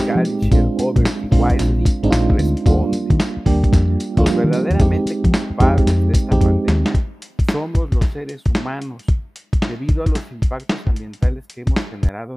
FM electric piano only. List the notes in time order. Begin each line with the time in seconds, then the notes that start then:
Already playing: G#3 C4 D#4 G4
0.51 G#3 C4 D4 F4
1.31 G#3 C4 D4 F4
2.03 G#3 C4 D4 D#4
2.10 F4
2.66 G3 A#3 D4 F4
3.45 G3 A#3 D4 G4
4.17 F3 A#3 D4 F4
4.24 G3
4.80 G#3 C4 D#4 G4
5.61 G#3 C4 D#4 G4
6.31 G#3 C4 D#4 G4